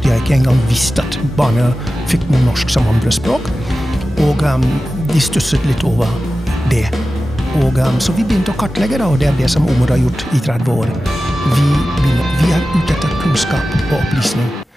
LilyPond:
<<
  \new Staff \with { instrumentName = "Lead electric guitar" } { \time 4/4 \key g \major \tempo 4 = 131 r1 | r1 | r1 | r1 |
r1 | r1 | d''2 c''8 c''8 c''4 | d''4 g''2 r4 | }
  \new Staff \with { instrumentName = "Tonewheel organ" } { \time 4/4 \key g \major \tuplet 3/2 { <cis' f' gis' cis''>8 <c' e' g' c''>4~ } <c' e' g' c''>4 <b d' g' a'>2 | <c' d' f' bes'>2 <d' e' fis' a'>2 | <c' e' g' c''>2 <b d' g' a'>2 | <c' d' f' bes'>2 <d' e' fis' a'>2 |
<c' e' g' c''>2 <b d' g' a'>2 | <c' d' f' bes'>2 <d' e' fis' a'>2 | r1 | r1 | }
  \new Staff \with { instrumentName = "Overdriven electric guitar" } { \clef bass \time 4/4 \key g \major <c g c'>8 <c g>8 <c g>8 <c g>8 <g, d g>8 <g, d>8 <g, d>8 <g, d>8 | <bes, f bes>8 <bes, f>8 <bes, f>8 <bes, f>8 <d, a, d>8 <d, a,>8 <d, a,>8 <d, a,>8 | <c g c'>8 <c g>8 <c g>8 <c g>8 <g, d g>8 <g, d>8 <g, d>8 <g, d>8 | <bes, f bes>8 <bes, f>8 <bes, f>8 <bes, f>8 <d, a, d>8 <d, a,>8 <d, a,>8 <d, a,>8 |
<c g c'>8 <c g>8 <c g>8 <c g>8 <g, d g>8 <g, d>8 <g, d>8 <g, d>8 | <bes, f bes>8 <bes, f>8 <bes, f>8 <bes, f>8 <d, a, d>8 <d, a,>8 <d, a,>8 <d, a,>8 | <f, c f a c' f'>4. <f, c f a c' f'>2~ <f, c f a c' f'>8 | <g, d g b d' g'>4. <g, d g b d' g'>2~ <g, d g b d' g'>8 | }
  \new Staff \with { instrumentName = "Overdriven electric guitar" } { \clef bass \time 4/4 \key g \major <c g c'>8 <c g>8 <c g>8 <c g>8 <g, d g>8 <g, d>8 <g, d>8 <g, d>8 | <bes, f bes>8 <bes, f>8 <bes, f>8 <bes, f>8 <d, a, d>8 <d, a,>8 <d, a,>8 <d, a,>8 | <c g c'>8 <c g>8 <c g>8 <c g>8 <g, d g>8 <g, d>8 <g, d>8 <g, d>8 | <bes, f bes>8 <bes, f>8 <bes, f>8 <bes, f>8 <d, a, d>8 <d, a,>8 <d, a,>8 <d, a,>8 |
<c g c'>8 <c g>8 <c g>8 <c g>8 <g, d g>8 <g, d>8 <g, d>8 <g, d>8 | <bes, f bes>8 <bes, f>8 <bes, f>8 <bes, f>8 <d, a, d>8 <d, a,>8 <d, a,>8 <d, a,>8 | <f, c f>4. <f, c f>4. <f, c f>4 | <g, d g>4. <g, d g>4. <g, d g>4 | }
  \new Staff \with { instrumentName = "Fingered electric bass" } { \clef bass \time 4/4 \key g \major c,4 c,4 g,,2 | bes,,4 c,4 d,4 a,,8 b,,8 | c,4 c,4 g,,2 | bes,,4 bes,,4 d,2 |
c,4 a,,4 g,,2 | bes,,4 c,4 r2 | f,,8 f,4 f,,8 c,4. f,,8 | g,,8 g,,4 g,,8 g,,8 r4. | }
  \new DrumStaff \with { instrumentName = "Drums" } \drummode { \time 4/4 <hho bd>8 <hho bd>16 sn16 <hho sn>8 hho8 <hho bd>8 hho8 <hho sn>8 hho8 | <hho bd>8 <hho bd>16 bd16 <hho sn>8 hho8 <hho bd>8 hho8 <hho sn>8 <hho bd>8 | <hho bd>8 <hho bd>8 <hho sn>8 hho8 <hho bd>8 hho8 <hho sn>8 hho8 | <hho bd>8 <hho bd>8 <hho sn>8 hho8 <hho bd>8 hho8 <hho sn>8 hho8 |
<hho bd>8 <hho bd>8 <hho sn>8 hho8 <hho bd>8 hho8 <hho sn>8 hho8 | <hho bd>8 <hho bd>16 bd16 <hho sn>8 hho8 r4 tommh8 toml16 tomfh16 | <cymc bd>8 bd8 <cymc sn>8 bd8 <cymc bd>4 <cymc sn>4 | <cymc bd>8 bd8 <cymc sn>8 bd8 <cymc bd>4 <cymc sn>4 | }
>>